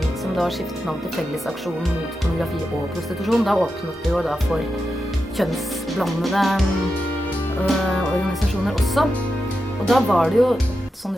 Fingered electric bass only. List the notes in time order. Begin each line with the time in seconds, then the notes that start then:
0.02 C2
2.22 F1
4.05 G#1
4.41 A#1
6.23 D2
6.59 D#2
7.32 D2
8.42 G1
8.78 G#1
9.51 G1
10.60 G1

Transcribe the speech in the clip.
som da skiftet navn til Fellesaksjonen mot pornografi og prostitusjon, da åpnet det jo da for kjønnsblandede øh, organisasjoner også. Og da var det jo sånn